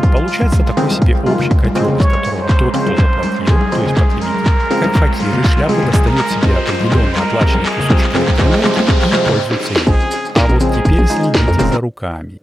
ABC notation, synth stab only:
X:1
M:4/4
L:1/8
Q:"Swing 16ths" 1/4=122
K:Fphr
V:1 name="Synth stab" clef=bass
[E,F,A,C]3 [E,F,A,C] z [E,F,A,F] z [D,F,A,C] | z3 [D,F,A,C] z3 [D,F,A,C] | z3 [D,F,A,C] z3 [C,F,A,C] | [C,F,A,C] z [C,F,A,C] z [C,F,A,C] z [C,F,A,C] z |
[C,F,A,C] [C,F,A,C] [C,F,A,C] [C,F,A,C] [C,F,A,C] [C,F,A,C] z2 | [D,F,A,C]3 [D,F,A,C] z [D,F,A,E] z [D,F,A,C] |]